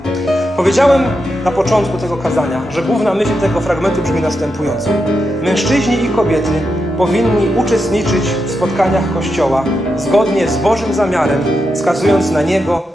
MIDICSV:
0, 0, Header, 1, 5, 480
1, 0, Start_track
1, 0, Tempo, 400267
1, 48, Time_signature, 4, 2, 24, 8
1, 15327, End_track
2, 0, Start_track
2, 0, Title_t, "Nylon-string guitar"
2, 0, Program_c, 0, 24
2, 93, Note_on_c, 0, 73, 93
2, 153, Note_off_c, 0, 73, 0
2, 330, Note_on_c, 0, 75, 102
2, 757, Note_off_c, 0, 75, 0
2, 1071, Note_on_c, 0, 77, 92
2, 1535, Note_off_c, 0, 77, 0
2, 1558, Note_on_c, 0, 73, 82
2, 1771, Note_off_c, 0, 73, 0
2, 1786, Note_on_c, 0, 71, 76
2, 2671, Note_off_c, 0, 71, 0
2, 15327, End_track
3, 0, Start_track
3, 0, Title_t, "Grand piano"
3, 0, Program_c, 1, 0
3, 294, Note_on_c, 1, 73, 51
3, 300, Control_c, 1, 64, 127
3, 481, Note_on_c, 1, 77, 40
3, 1026, Control_c, 1, 64, 0
3, 1205, Note_off_c, 1, 73, 0
3, 1358, Note_off_c, 1, 77, 0
3, 3885, Note_on_c, 1, 69, 45
3, 3898, Note_on_c, 1, 60, 36
3, 3899, Note_on_c, 1, 62, 46
3, 4084, Control_c, 1, 64, 127
3, 4623, Note_on_c, 1, 72, 70
3, 4851, Note_off_c, 1, 72, 0
3, 4892, Note_on_c, 1, 70, 60
3, 5534, Note_on_c, 1, 73, 49
3, 5546, Note_off_c, 1, 70, 0
3, 5565, Note_off_c, 1, 73, 0
3, 5588, Note_on_c, 1, 74, 69
3, 5763, Note_off_c, 1, 69, 0
3, 5770, Note_off_c, 1, 60, 0
3, 5770, Note_off_c, 1, 62, 0
3, 5815, Note_off_c, 1, 74, 0
3, 5821, Note_on_c, 1, 56, 36
3, 5831, Note_on_c, 1, 63, 49
3, 5832, Control_c, 1, 64, 0
3, 5852, Note_on_c, 1, 75, 75
3, 6016, Control_c, 1, 64, 127
3, 6061, Note_on_c, 1, 74, 56
3, 6067, Note_off_c, 1, 75, 0
3, 6291, Note_off_c, 1, 74, 0
3, 6322, Note_on_c, 1, 72, 56
3, 6542, Note_off_c, 1, 72, 0
3, 6553, Note_on_c, 1, 70, 66
3, 6731, Note_off_c, 1, 56, 0
3, 6736, Note_off_c, 1, 63, 0
3, 6757, Note_on_c, 1, 56, 40
3, 6763, Note_on_c, 1, 60, 43
3, 6774, Note_on_c, 1, 62, 50
3, 6778, Note_off_c, 1, 70, 0
3, 6791, Control_c, 1, 64, 0
3, 6801, Note_on_c, 1, 68, 52
3, 7014, Control_c, 1, 64, 127
3, 7015, Note_on_c, 1, 67, 68
3, 7022, Note_off_c, 1, 68, 0
3, 7248, Note_off_c, 1, 67, 0
3, 7280, Note_on_c, 1, 65, 54
3, 7450, Note_off_c, 1, 56, 0
3, 7453, Note_off_c, 1, 60, 0
3, 7459, Note_off_c, 1, 62, 0
3, 7501, Note_off_c, 1, 65, 0
3, 7509, Note_on_c, 1, 63, 64
3, 7735, Note_off_c, 1, 63, 0
3, 7753, Control_c, 1, 64, 0
3, 7773, Note_on_c, 1, 62, 54
3, 7935, Control_c, 1, 64, 127
3, 7973, Note_off_c, 1, 62, 0
3, 7975, Note_on_c, 1, 53, 40
3, 7981, Note_on_c, 1, 55, 37
3, 7991, Note_on_c, 1, 62, 43
3, 7993, Note_on_c, 1, 65, 61
3, 8218, Note_off_c, 1, 65, 0
3, 8244, Note_on_c, 1, 63, 53
3, 8463, Note_off_c, 1, 63, 0
3, 8464, Note_on_c, 1, 65, 63
3, 8659, Note_off_c, 1, 53, 0
3, 8663, Note_off_c, 1, 55, 0
3, 8668, Note_off_c, 1, 62, 0
3, 8693, Note_off_c, 1, 65, 0
3, 8729, Note_on_c, 1, 67, 64
3, 8946, Note_off_c, 1, 67, 0
3, 8948, Note_on_c, 1, 62, 67
3, 9088, Note_off_c, 1, 62, 0
3, 9643, Note_on_c, 1, 49, 43
3, 9655, Note_on_c, 1, 56, 39
3, 9671, Control_c, 1, 64, 0
3, 9883, Control_c, 1, 64, 127
3, 9905, Note_on_c, 1, 72, 63
3, 9968, Note_off_c, 1, 49, 0
3, 9974, Note_off_c, 1, 56, 0
3, 10133, Note_off_c, 1, 72, 0
3, 10177, Note_on_c, 1, 70, 57
3, 10604, Note_off_c, 1, 70, 0
3, 10618, Note_on_c, 1, 53, 44
3, 10627, Note_on_c, 1, 55, 38
3, 10631, Control_c, 1, 64, 0
3, 10633, Note_on_c, 1, 61, 45
3, 10657, Note_on_c, 1, 73, 63
3, 10870, Note_off_c, 1, 73, 0
3, 10875, Control_c, 1, 64, 127
3, 10936, Note_off_c, 1, 53, 0
3, 10941, Note_off_c, 1, 55, 0
3, 10944, Note_off_c, 1, 61, 0
3, 11562, Note_on_c, 1, 58, 38
3, 11573, Note_on_c, 1, 60, 36
3, 11580, Note_on_c, 1, 62, 49
3, 11591, Control_c, 1, 64, 0
3, 11818, Note_on_c, 1, 75, 64
3, 11822, Control_c, 1, 64, 127
3, 12049, Note_off_c, 1, 75, 0
3, 12075, Note_on_c, 1, 74, 61
3, 12252, Note_off_c, 1, 58, 0
3, 12258, Note_off_c, 1, 60, 0
3, 12261, Note_off_c, 1, 62, 0
3, 12511, Note_off_c, 1, 74, 0
3, 12557, Note_on_c, 1, 77, 63
3, 12778, Note_off_c, 1, 77, 0
3, 13473, Note_on_c, 1, 51, 40
3, 13487, Note_on_c, 1, 58, 43
3, 13489, Note_on_c, 1, 62, 49
3, 13510, Control_c, 1, 64, 0
3, 13727, Control_c, 1, 64, 127
3, 13730, Note_on_c, 1, 77, 60
3, 13801, Note_off_c, 1, 51, 0
3, 13809, Note_off_c, 1, 58, 0
3, 13810, Note_off_c, 1, 62, 0
3, 13963, Note_off_c, 1, 77, 0
3, 13986, Note_on_c, 1, 75, 66
3, 14425, Note_off_c, 1, 75, 0
3, 14425, Note_on_c, 1, 57, 40
3, 14438, Note_on_c, 1, 63, 49
3, 14462, Note_on_c, 1, 78, 65
3, 14464, Control_c, 1, 64, 0
3, 14686, Control_c, 1, 64, 127
3, 14689, Note_off_c, 1, 78, 0
3, 15327, Note_off_c, 1, 57, 0
3, 15327, Note_off_c, 1, 63, 0
3, 15327, End_track
4, 0, Start_track
4, 0, Title_t, "Nylon-string guitar"
4, 0, Program_c, 2, 24
4, 51, Note_on_c, 2, 54, 59
4, 58, Note_on_c, 2, 61, 59
4, 60, Note_on_c, 2, 65, 55
4, 69, Note_on_c, 2, 70, 65
4, 531, Note_off_c, 2, 65, 0
4, 532, Note_off_c, 2, 61, 0
4, 536, Note_off_c, 2, 70, 0
4, 767, Note_off_c, 2, 54, 0
4, 781, Note_on_c, 2, 54, 65
4, 783, Note_on_c, 2, 61, 60
4, 791, Note_on_c, 2, 65, 76
4, 1013, Note_on_c, 2, 51, 57
4, 1458, Note_off_c, 2, 54, 0
4, 1458, Note_off_c, 2, 61, 0
4, 1463, Note_off_c, 2, 65, 0
4, 1492, Note_on_c, 2, 54, 57
4, 1496, Note_on_c, 2, 61, 60
4, 1502, Note_on_c, 2, 65, 58
4, 1800, Note_off_c, 2, 54, 0
4, 1803, Note_off_c, 2, 61, 0
4, 1805, Note_off_c, 2, 65, 0
4, 1949, Note_off_c, 2, 51, 0
4, 1971, Note_on_c, 2, 47, 57
4, 1980, Note_on_c, 2, 66, 60
4, 1981, Note_on_c, 2, 57, 59
4, 1983, Note_on_c, 2, 62, 58
4, 2451, Note_off_c, 2, 62, 0
4, 2452, Note_off_c, 2, 57, 0
4, 2453, Note_off_c, 2, 66, 0
4, 2692, Note_on_c, 2, 57, 68
4, 2694, Note_on_c, 2, 51, 68
4, 2704, Note_on_c, 2, 60, 65
4, 2910, Note_off_c, 2, 47, 0
4, 2924, Note_on_c, 2, 41, 55
4, 3374, Note_off_c, 2, 57, 0
4, 3375, Note_off_c, 2, 51, 0
4, 3380, Note_off_c, 2, 60, 0
4, 3403, Note_on_c, 2, 51, 57
4, 3409, Note_on_c, 2, 57, 47
4, 3412, Note_on_c, 2, 60, 57
4, 3850, Note_off_c, 2, 51, 0
4, 3853, Note_off_c, 2, 57, 0
4, 3854, Note_off_c, 2, 60, 0
4, 3865, Note_off_c, 2, 41, 0
4, 3890, Note_on_c, 2, 46, 59
4, 3894, Note_on_c, 2, 53, 55
4, 3897, Note_on_c, 2, 57, 53
4, 3907, Note_on_c, 2, 62, 69
4, 4370, Note_off_c, 2, 53, 0
4, 4373, Note_off_c, 2, 57, 0
4, 4378, Note_off_c, 2, 62, 0
4, 4606, Note_on_c, 2, 53, 68
4, 4614, Note_on_c, 2, 57, 62
4, 4621, Note_on_c, 2, 62, 70
4, 4829, Note_off_c, 2, 46, 0
4, 4847, Note_on_c, 2, 41, 59
4, 5052, Note_off_c, 2, 53, 0
4, 5056, Note_off_c, 2, 57, 0
4, 5060, Note_off_c, 2, 62, 0
4, 5084, Note_on_c, 2, 53, 57
4, 5089, Note_on_c, 2, 57, 56
4, 5099, Note_on_c, 2, 62, 67
4, 5788, Note_off_c, 2, 41, 0
4, 5790, Note_off_c, 2, 53, 0
4, 5794, Note_off_c, 2, 57, 0
4, 5796, Note_off_c, 2, 62, 0
4, 5829, Note_on_c, 2, 53, 56
4, 5830, Note_on_c, 2, 56, 63
4, 5831, Note_on_c, 2, 63, 57
4, 5839, Note_on_c, 2, 67, 67
4, 5962, Note_off_c, 2, 56, 0
4, 5965, Note_off_c, 2, 63, 0
4, 5966, Note_off_c, 2, 67, 0
4, 6069, Note_on_c, 2, 56, 63
4, 6075, Note_on_c, 2, 63, 64
4, 6084, Note_on_c, 2, 67, 57
4, 6504, Note_off_c, 2, 56, 0
4, 6507, Note_off_c, 2, 63, 0
4, 6512, Note_off_c, 2, 67, 0
4, 6550, Note_on_c, 2, 56, 60
4, 6556, Note_on_c, 2, 62, 68
4, 6560, Note_on_c, 2, 67, 70
4, 6760, Note_off_c, 2, 53, 0
4, 6793, Note_on_c, 2, 46, 55
4, 7226, Note_off_c, 2, 56, 0
4, 7226, Note_off_c, 2, 67, 0
4, 7227, Note_off_c, 2, 62, 0
4, 7262, Note_on_c, 2, 56, 52
4, 7267, Note_on_c, 2, 62, 57
4, 7280, Note_on_c, 2, 67, 60
4, 7569, Note_off_c, 2, 56, 0
4, 7569, Note_off_c, 2, 62, 0
4, 7577, Note_off_c, 2, 67, 0
4, 7720, Note_off_c, 2, 46, 0
4, 7743, Note_on_c, 2, 51, 58
4, 7748, Note_on_c, 2, 55, 56
4, 7750, Note_on_c, 2, 62, 57
4, 7754, Note_on_c, 2, 65, 61
4, 8219, Note_off_c, 2, 55, 0
4, 8220, Note_off_c, 2, 62, 0
4, 8222, Note_off_c, 2, 65, 0
4, 8456, Note_on_c, 2, 55, 65
4, 8466, Note_on_c, 2, 62, 69
4, 8471, Note_on_c, 2, 65, 69
4, 8676, Note_off_c, 2, 51, 0
4, 8707, Note_on_c, 2, 46, 61
4, 9137, Note_off_c, 2, 55, 0
4, 9142, Note_off_c, 2, 62, 0
4, 9145, Note_off_c, 2, 65, 0
4, 9169, Note_on_c, 2, 55, 51
4, 9183, Note_on_c, 2, 62, 60
4, 9185, Note_on_c, 2, 65, 58
4, 9614, Note_off_c, 2, 55, 0
4, 9620, Note_off_c, 2, 65, 0
4, 9622, Note_off_c, 2, 62, 0
4, 9631, Note_off_c, 2, 46, 0
4, 9642, Note_on_c, 2, 46, 59
4, 9643, Note_on_c, 2, 56, 61
4, 9647, Note_on_c, 2, 61, 56
4, 9647, Note_on_c, 2, 65, 67
4, 10330, Note_off_c, 2, 61, 0
4, 10331, Note_off_c, 2, 56, 0
4, 10333, Note_off_c, 2, 65, 0
4, 10360, Note_on_c, 2, 55, 70
4, 10362, Note_on_c, 2, 61, 58
4, 10373, Note_on_c, 2, 65, 70
4, 10586, Note_off_c, 2, 46, 0
4, 10592, Note_on_c, 2, 51, 58
4, 11048, Note_off_c, 2, 61, 0
4, 11050, Note_off_c, 2, 55, 0
4, 11056, Note_off_c, 2, 65, 0
4, 11074, Note_on_c, 2, 55, 56
4, 11084, Note_on_c, 2, 61, 59
4, 11088, Note_on_c, 2, 65, 66
4, 11394, Note_off_c, 2, 55, 0
4, 11399, Note_off_c, 2, 61, 0
4, 11399, Note_off_c, 2, 65, 0
4, 11539, Note_off_c, 2, 51, 0
4, 11573, Note_on_c, 2, 56, 55
4, 11579, Note_on_c, 2, 60, 60
4, 11581, Note_on_c, 2, 67, 59
4, 11582, Note_on_c, 2, 62, 60
4, 11886, Note_off_c, 2, 60, 0
4, 11886, Note_off_c, 2, 62, 0
4, 11886, Note_off_c, 2, 67, 0
4, 12051, Note_on_c, 2, 60, 54
4, 12058, Note_on_c, 2, 62, 59
4, 12060, Note_on_c, 2, 67, 65
4, 12195, Note_off_c, 2, 60, 0
4, 12196, Note_off_c, 2, 62, 0
4, 12198, Note_off_c, 2, 67, 0
4, 12289, Note_on_c, 2, 60, 61
4, 12294, Note_on_c, 2, 62, 66
4, 12301, Note_on_c, 2, 67, 79
4, 12510, Note_off_c, 2, 56, 0
4, 12547, Note_on_c, 2, 51, 58
4, 12974, Note_off_c, 2, 60, 0
4, 12974, Note_off_c, 2, 62, 0
4, 12975, Note_off_c, 2, 67, 0
4, 13006, Note_on_c, 2, 60, 58
4, 13013, Note_on_c, 2, 62, 52
4, 13016, Note_on_c, 2, 67, 59
4, 13470, Note_off_c, 2, 60, 0
4, 13474, Note_off_c, 2, 62, 0
4, 13474, Note_off_c, 2, 67, 0
4, 13475, Note_off_c, 2, 51, 0
4, 13488, Note_on_c, 2, 48, 55
4, 13489, Note_on_c, 2, 58, 58
4, 13494, Note_on_c, 2, 63, 56
4, 13500, Note_on_c, 2, 67, 62
4, 13631, Note_off_c, 2, 58, 0
4, 13634, Note_off_c, 2, 63, 0
4, 13637, Note_off_c, 2, 67, 0
4, 13717, Note_on_c, 2, 58, 56
4, 13727, Note_on_c, 2, 63, 58
4, 13741, Note_on_c, 2, 67, 76
4, 14405, Note_off_c, 2, 58, 0
4, 14410, Note_off_c, 2, 63, 0
4, 14417, Note_off_c, 2, 67, 0
4, 14425, Note_off_c, 2, 48, 0
4, 14436, Note_on_c, 2, 57, 53
4, 14440, Note_on_c, 2, 53, 57
4, 14446, Note_on_c, 2, 63, 60
4, 14447, Note_on_c, 2, 66, 60
4, 15327, Note_off_c, 2, 53, 0
4, 15327, Note_off_c, 2, 57, 0
4, 15327, Note_off_c, 2, 63, 0
4, 15327, Note_off_c, 2, 66, 0
4, 15327, End_track
5, 0, Start_track
5, 0, Title_t, "Grand piano"
5, 0, Program_c, 3, 0
5, 49, Note_on_c, 3, 42, 92
5, 722, Note_off_c, 3, 42, 0
5, 771, Note_on_c, 3, 41, 83
5, 994, Note_off_c, 3, 41, 0
5, 1013, Note_on_c, 3, 39, 91
5, 1251, Note_off_c, 3, 39, 0
5, 1264, Note_on_c, 3, 34, 96
5, 1930, Note_off_c, 3, 34, 0
5, 1978, Note_on_c, 3, 35, 100
5, 2647, Note_off_c, 3, 35, 0
5, 2702, Note_on_c, 3, 30, 85
5, 2921, Note_off_c, 3, 30, 0
5, 2936, Note_on_c, 3, 29, 89
5, 3174, Note_off_c, 3, 29, 0
5, 3176, Note_on_c, 3, 36, 83
5, 3847, Note_off_c, 3, 36, 0
5, 3889, Note_on_c, 3, 34, 98
5, 4114, Note_off_c, 3, 34, 0
5, 4139, Note_on_c, 3, 34, 93
5, 4857, Note_off_c, 3, 34, 0
5, 4861, Note_on_c, 3, 41, 99
5, 5530, Note_off_c, 3, 41, 0
5, 5577, Note_on_c, 3, 31, 85
5, 5816, Note_off_c, 3, 31, 0
5, 5819, Note_on_c, 3, 29, 91
5, 6039, Note_off_c, 3, 29, 0
5, 6057, Note_on_c, 3, 29, 83
5, 6773, Note_on_c, 3, 34, 97
5, 6776, Note_off_c, 3, 29, 0
5, 7447, Note_off_c, 3, 34, 0
5, 7497, Note_on_c, 3, 34, 81
5, 7730, Note_on_c, 3, 39, 104
5, 7737, Note_off_c, 3, 34, 0
5, 7946, Note_off_c, 3, 39, 0
5, 7964, Note_on_c, 3, 39, 85
5, 8688, Note_on_c, 3, 34, 98
5, 8690, Note_off_c, 3, 39, 0
5, 9364, Note_off_c, 3, 34, 0
5, 9419, Note_on_c, 3, 39, 76
5, 9657, Note_off_c, 3, 39, 0
5, 9659, Note_on_c, 3, 34, 100
5, 9880, Note_off_c, 3, 34, 0
5, 9898, Note_on_c, 3, 34, 89
5, 10617, Note_off_c, 3, 34, 0
5, 10620, Note_on_c, 3, 39, 100
5, 11289, Note_off_c, 3, 39, 0
5, 11337, Note_on_c, 3, 39, 78
5, 11575, Note_on_c, 3, 32, 93
5, 11576, Note_off_c, 3, 39, 0
5, 11794, Note_off_c, 3, 32, 0
5, 11812, Note_on_c, 3, 32, 90
5, 12532, Note_on_c, 3, 39, 96
5, 12533, Note_off_c, 3, 32, 0
5, 13204, Note_off_c, 3, 39, 0
5, 13247, Note_on_c, 3, 32, 79
5, 13490, Note_off_c, 3, 32, 0
5, 13492, Note_on_c, 3, 36, 109
5, 13715, Note_off_c, 3, 36, 0
5, 13743, Note_on_c, 3, 36, 82
5, 14451, Note_on_c, 3, 41, 96
5, 14456, Note_off_c, 3, 36, 0
5, 15122, Note_off_c, 3, 41, 0
5, 15165, Note_on_c, 3, 41, 74
5, 15327, Note_off_c, 3, 41, 0
5, 15327, End_track
0, 0, End_of_file